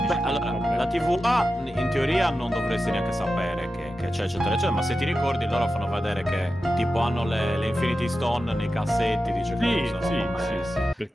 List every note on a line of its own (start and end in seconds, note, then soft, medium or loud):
0.00 1.70 A#1 loud
0.00 0.41 F3 medium
0.00 0.60 A#3 medium
0.00 0.60 C#4 medium
0.00 0.65 G#5 loud
0.23 0.79 C4 medium
0.23 0.96 F4 medium
0.42 0.98 F3 medium
0.61 1.34 A#3 medium
0.61 0.98 C#4 medium
0.61 0.99 F5 medium
0.80 1.36 C4 medium
0.98 1.17 F3 medium
0.98 1.72 C#4 medium
0.98 1.72 F4 medium
0.98 1.09 F5 loud
1.17 1.55 F3 medium
1.36 2.09 A#3 medium
1.36 1.92 C4 medium
1.36 1.47 F5 loud
1.55 2.11 F3 medium
1.73 2.10 G#1 loud
1.73 2.11 C#4 medium
1.73 2.46 F4 medium
1.73 2.11 D#5 medium
1.92 2.48 C4 medium
2.10 3.95 A#1 loud
2.10 2.30 F3 medium
2.10 2.83 A#3 medium
2.10 2.85 C#4 medium
2.15 2.23 F5 loud
2.30 2.67 F3 medium
2.47 3.05 C4 medium
2.47 3.22 F4 medium
2.52 2.89 D#5 loud
2.68 3.24 F3 medium
2.85 3.60 A#3 medium
2.85 3.24 C#4 medium
2.90 3.23 C#5 medium
3.05 3.61 C4 medium
3.23 3.43 F3 medium
3.23 3.98 C#4 medium
3.23 3.98 F4 soft
3.23 4.06 C5 medium
3.43 3.80 F3 medium
3.61 4.34 A#3 soft
3.61 4.18 C4 medium
3.80 4.36 F3 medium
3.99 4.34 F#1 medium
3.99 4.37 C#4 medium
3.99 4.36 F4 medium
4.18 4.37 C4 medium
4.36 6.21 F1 loud
4.36 4.55 F3 medium
4.36 6.58 F3 medium
4.36 5.12 C4 medium
4.36 4.77 G#5 loud
4.55 4.93 F3 medium
4.74 5.30 G#3 medium
4.74 5.48 C4 medium
4.74 5.15 F#5 loud
4.94 5.50 F3 medium
5.12 5.51 C4 medium
5.12 5.85 G#4 medium
5.12 5.52 F5 loud
5.32 5.87 G#3 medium
5.49 5.68 F3 medium
5.49 6.96 C4 medium
5.49 6.26 C4 medium
5.49 6.29 F5 loud
5.69 6.06 F3 medium
5.87 6.44 G#3 medium
5.87 7.33 G#4 medium
6.07 6.63 F3 medium
6.24 6.60 F#1 medium
6.24 7.71 C3 medium
6.24 6.64 C4 medium
6.24 6.35 D#5 loud
6.45 7.00 G#3 medium
6.62 8.46 F1 loud
6.62 8.84 F3 medium
6.62 6.82 F3 medium
6.62 7.75 C4 medium
6.62 7.41 F5 loud
6.83 7.19 F3 medium
6.99 8.46 G#3 medium
6.99 7.56 G#3 medium
7.19 7.74 F3 medium
7.39 8.11 G#4 medium
7.39 7.73 C#5 medium
7.57 8.12 G#3 medium
7.75 7.94 F3 medium
7.75 8.49 C4 medium
7.75 8.50 C4 medium
7.75 8.57 C5 medium
7.94 8.32 F3 medium
8.13 8.68 G#3 medium
8.13 8.86 G#4 medium
8.32 8.88 F3 medium
8.50 8.86 G#1 loud
8.50 8.87 C4 medium
8.50 8.88 C4 medium
8.69 8.96 G#3 medium
8.87 10.72 A#1 loud
8.87 9.07 F3 loud
8.87 10.93 A#3 medium
8.87 9.63 C#4 medium
8.87 9.60 F5 medium
9.07 9.44 F3 medium
9.25 9.83 C4 medium
9.25 9.98 F4 medium
9.45 10.01 F3 medium
9.62 10.02 C#4 medium
9.62 10.37 A#4 medium
9.62 10.01 C#5 medium
10.00 10.20 F3 medium
10.00 10.77 C#4 medium
10.00 10.75 F4 medium
10.00 10.38 C#5 medium
10.20 10.58 F3 medium
10.38 10.93 A#4 medium
10.38 10.78 C#5 medium
10.58 10.93 F3 medium
10.76 10.93 C2 medium
10.76 10.93 C#4 medium
10.76 10.93 F4 medium
10.76 10.93 D#5 medium